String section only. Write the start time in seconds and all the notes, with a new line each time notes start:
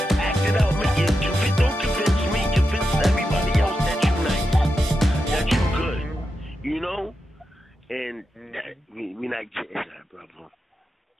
Already playing: B4 D5 G5 D6
1.58 A4 F5
5.51 A4 C5 E5 C6